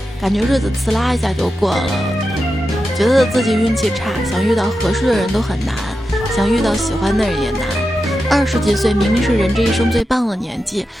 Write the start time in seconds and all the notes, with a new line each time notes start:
Already playing: G#1
0.26 ride
0.42 C2 D#3 G#3 C4, ride
0.74 ride
0.90 D#2, hi-hat pedal, ride
1.23 ride
1.39 F2, ride
1.71 D#3 C4 C5, ride
1.87 G2, hi-hat pedal, ride
1.92 D#5
2.20 G5, ride
2.36 D#2 D#3 G#3 C4, ride
2.41 F5
2.69 G#4, snare, ride
2.84 F2, hi-hat pedal, ride
2.89 C5
3.01 snare
3.18 D#5, snare, ride
3.33 G#2 F3 G#3 C4, ride
3.39 F5
3.49 F2
3.66 C#2 C#5, ride
3.82 G2, hi-hat pedal, ride
3.87 C5
3.99 F2
4.15 C#2 F3 G#3 C4 B4, ride
4.30 F2, ride
4.36 A#4
4.64 ride
4.80 C#2, hi-hat pedal, ride
5.13 C#2, snare, ride
5.28 C2, ride
5.61 ride
5.76 A#1, hi-hat pedal, ride
6.09 A4, kick, ride
6.24 G1, ride
6.29 A#4
6.58 E3 A#3 C#4, ride
6.73 F#1, hi-hat pedal, ride
6.79 E4
7.06 G4, ride
7.22 F1, ride
7.28 G#4
7.55 C5, ride
7.70 F2, hi-hat pedal, ride
7.75 D#5
8.03 D#3 G#3 C4 C#5, ride
8.19 D#2, ride
8.25 C5
8.52 D#3 G#3 C4 D#4, ride
8.68 C#2, hi-hat pedal, ride
8.73 G4
9.01 snare, ride
9.05 C5
9.17 C2 E3 A#3 C#4, ride
9.22 A#4
9.39 C#5
9.49 ride
9.55 E5
9.65 E2 E3 A#3 C#4, snare, hi-hat pedal, ride
9.70 G5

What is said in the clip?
感觉日子呲啦一下就过了。觉得自己运气差，想遇到合适的人都很难，想遇到喜欢的人也难。二十几岁明明是人这一生最棒的年纪，